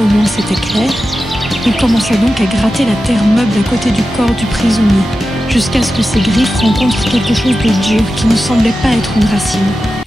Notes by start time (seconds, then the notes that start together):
Already playing: F3 D4 D5
0.10 A#1 A#2 F3 A#3, kick, open hi-hat
0.23 G1 A#2 F3 A#3, snare, open hi-hat
0.38 A#1 A#2 F3, open hi-hat
0.42 A#3
0.56 G1 A#2 F3 A#3, kick, open hi-hat
0.70 F1 A#2 F3 A#3, open hi-hat
0.86 A#1 A#2 F3 A#3, snare, open hi-hat
1.02 F1 F2 C3 F3, kick, open hi-hat
1.17 F1 F2 C3 F3 A4 A5, open hi-hat
1.34 F1 F2 C3 F3, kick, open hi-hat
1.41 F4 F5
1.47 F1 F2 C3 F3 F4 F5, snare, open hi-hat
1.64 F1 F2 C3 F3, open hi-hat
1.71 E4 E5
1.79 F1 F2 C3 F3 D4 D5, kick, open hi-hat
1.94 A1 F2 C3 F3, open hi-hat
2.02 E4 E5
2.09 F1 F2 C3 F3 E4 E5
2.13 snare, open hi-hat
2.26 C2 C3 G3 C4, kick, crash
2.35 F#4 F#5
2.41 C2 C3 G3 C4 E4 E5
2.58 C2 C3 G3 C4, kick, open hi-hat
2.71 A1 C3 G3 C4, snare, open hi-hat
2.87 C2 C3 G3 C4, open hi-hat
3.04 A1 C3 G3 C4, kick, snare
3.18 G1 C3 G3 C4, snare
3.34 C2 C3 G3 C4, snare
3.48 C2 C3 G3 C4, snare
3.65 F1 F2 C3 F3 F4 F5, kick, crash
3.80 F1
3.90 kick
3.94 F1, open hi-hat
3.98 snare
4.11 F1 G4 G5
4.28 F1, kick, open hi-hat
4.41 F1 F2 C3 F3 F4 F5
4.52 kick
4.57 F1 F2 C3, snare, open hi-hat
4.61 F3
4.73 F1
4.89 F1 F2 C3 F3 F4 F5, kick, open hi-hat
5.04 F1
5.13 kick
5.20 F1 C4 C5, snare, open hi-hat
5.36 F1
5.51 F1, kick, open hi-hat
5.65 F1 F2 C3 F3
5.75 kick
5.81 F1 F2 C3 F3, snare, open hi-hat
5.97 F1
6.12 G1 G2 D3 G3 G4 G5, kick, open hi-hat
6.28 G1
6.37 kick
6.43 G1, snare, open hi-hat
6.58 G1 A4 A5
6.75 G1, kick, open hi-hat
6.90 G1 G2 D3 G3 G4 G5
6.99 kick
7.06 G1 G2 D3 G3, snare, open hi-hat
7.20 G1
7.36 G1 G2 D3 G3 G4 G5, kick, open hi-hat
7.50 G1
7.60 kick
7.66 G1 D4 D5, snare, open hi-hat
7.81 G1
7.99 G1, kick, open hi-hat
8.13 G1 G2 D3 G3
8.22 kick
8.28 G1 G2 D3 G3, snare, open hi-hat
8.45 G1, snare
8.52 E5
8.58 D1 D2 A2 D3 F#4 F#5, kick, crash
8.74 D1
8.84 kick
8.90 D1, snare, open hi-hat
9.02 D1 G4 G5
9.21 D1, kick, open hi-hat
9.34 D1 D2 A2 D3 F#4 F#5
9.45 kick
9.50 D1 D2 A2 D3, snare, open hi-hat
9.67 D1
9.80 D2 A2 F#4 F#5
9.84 D1 D3, kick, open hi-hat
9.99 D1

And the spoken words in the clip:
au moins c'était clair. Il commença donc à gratter la terre meuble à côté du corps du prisonnier, jusqu'à ce que ses griffes rencontrent quelque chose de dur qui ne semblait pas être une racine.